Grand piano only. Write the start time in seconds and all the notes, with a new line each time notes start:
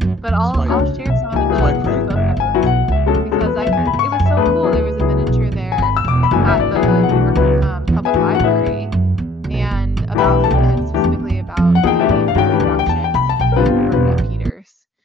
0.69 A3 C#4 D4 F#4 C#5
1.10 E5
1.34 F3 A#3 D#4 G4 G#5
1.50 F#3 B3 E4 G#4
1.61 F#5
1.86 F#3 B3 E4 G#4 E5
2.16 E5
2.40 G#5
2.54 F#3 B3 E4 F#4
2.66 F#5
2.92 E5
3.06 G#3 C#4 F#4 A4
3.32 G#3 C#4 F#4 A4
3.46 B4
3.62 E5
3.73 G#5
3.87 B5
3.99 C#6
4.12 G#5
4.26 E5
4.37 A3 D4 G#4 B4
4.42 B4
4.63 F#3 B3 E4 G#4
5.00 F#3 B3 E4 G#4
5.72 G#5
5.82 B5
5.97 E6
6.08 D6
6.23 B5
6.31 E3 A3 D4 F#4 G#5
6.48 E5
6.60 D5
6.75 F#3 B3 E4 F#4 G#4
6.88 B4
7.03 F#5
7.11 E3 A3 D4 F#4
7.37 F#3 B3 E4 B4
8.05 G#4 B4 E5 G#5
8.15 E3 A3 D4 F#4
8.35 F#4 F#5
8.44 E4 G#4 B4 E5
10.15 E3 A3 D4 G4 B4 E5 B5
10.19 G5
10.44 A4 A5
10.54 G4 D5 E5 G5
10.94 E3 A3 D4 G4
11.75 F#5
11.83 F3 A#3 D#4 G#4 G5
11.99 E3 A3 D4 G4 E5
12.11 D5
12.28 F5
12.35 D#3 G#3 C#4 F#4 G5
12.49 E3 A3 D4 G4 A#4
12.53 B4
12.63 D5
12.79 G5
12.89 A5
13.04 G5
13.15 B5
13.29 A5
13.41 G5
13.52 A#4
13.56 D3 G3 C4 F4 B4
13.93 G3 C4 F4 B4